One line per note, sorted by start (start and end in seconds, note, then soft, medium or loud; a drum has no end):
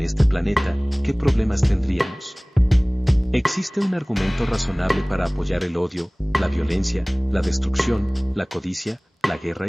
0.00 0.51 G#1 medium
0.18 kick medium
0.18 shaker soft
0.55 1.09 C#2 medium
0.55 cross-stick loud
0.55 closed hi-hat medium
0.92 shaker soft
1.13 1.29 A#1 medium
1.27 1.96 C2 loud
1.27 kick loud
1.27 closed hi-hat medium
1.63 kick medium
1.63 closed hi-hat medium
1.63 shaker soft
2.00 cross-stick loud
2.00 closed hi-hat medium
2.36 shaker soft
2.57 3.40 B1 medium
2.57 kick medium
2.71 kick medium
2.71 closed hi-hat medium
3.07 kick medium
3.07 closed hi-hat soft
3.07 shaker medium
3.45 cross-stick loud
3.45 closed hi-hat medium
3.81 cross-stick soft
3.81 shaker soft
4.16 4.70 F1 loud
4.16 closed hi-hat medium
4.16 crash medium
4.53 shaker medium
4.75 5.57 G1 medium
4.89 cross-stick loud
4.89 closed hi-hat medium
5.25 shaker soft
5.61 closed hi-hat medium
5.97 shaker soft
6.19 6.33 G#1 medium
6.35 6.67 C#2 loud
6.35 cross-stick loud
6.35 closed hi-hat medium
6.70 7.03 A#1 medium
6.70 shaker medium
7.06 8.32 C2 loud
7.06 closed hi-hat medium
7.43 shaker soft
7.79 cross-stick loud
7.79 closed hi-hat medium
8.15 shaker soft
8.51 closed hi-hat medium
8.86 shaker soft
9.24 cross-stick loud
9.24 closed hi-hat medium